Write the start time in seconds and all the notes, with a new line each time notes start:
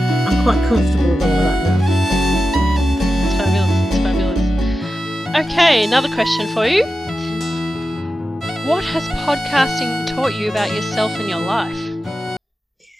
Already playing: B2 F#5
0.08 B3 D4 E4 F#4
0.30 B1 B2 F#3 B3 D4 F#4
0.53 B3 D4 E4 F#4
0.75 C#2 F#3 B3 D4 F#4
0.97 B3 C#4 D4 F#4
1.20 F#1 F#2 C#3 F#3 A3 C#4 F#4 F#5
1.42 F#3 A3 C#4 E4 F#4
1.65 F#2 F#3 A3 C#4 F#4
1.81 G#5
1.86 A3 C#4 E4 F#4 A5
1.91 F#3
2.10 F#1 F#2 C#3 F#3 A3 C#4 F#4
2.33 F#3 A3 C#4 E4 F#4
2.53 C#2 F#3 A3 C#4 D4 B5
2.58 F#4
2.77 A3 C#4 F#4 A5
2.81 F#3
2.99 F#1 F#2 C#3 F#3 A3 C#4 F#4 A5
3.22 F#3 A3 C#4 E4 F#4
3.45 F#2 F#3 A3 C#4 F#4
3.67 F#3 A3 C#4 E4 F#4
3.90 F#1 F#2 C#3 F#3 A3 C#4 F#4
4.13 F#3 A3 C#4 E4 F#4
4.36 G#1 F#3 A3 C#4 D4 F#4
4.58 F#3 A3 C#4 F#4
4.81 A2 E3 C#4 E4 A4 E5
5.05 A4
5.26 E3 E4 F#5
5.49 C#4 G#5
5.71 C#4 A5
5.83 E4
5.94 E3 A4
6.17 E4 B5
6.39 A4 A5
6.63 E2 E4 F#5
6.85 G#4
7.07 E3 E4 E5
7.29 A3
7.41 B3
7.53 E4
7.73 B2 G#4
7.96 F#2
8.19 G#2
8.41 A2 E3 C#4 E4 A4 E5
8.49 F#5
8.56 E5
8.66 A4
8.88 E3 E4
9.10 C#4 F#5
9.33 E4
9.56 E3 A4
9.79 E4
10.02 A4
10.24 A2 E4 E5
10.47 F#4 C#5
10.57 A4
10.68 E3 E4 E5
10.92 C#4 F#5
11.15 E4 E5
11.38 E3 A4
11.60 E4
11.83 A4
12.04 B2 F#3 D4 F#4 B4 F#5
12.27 B4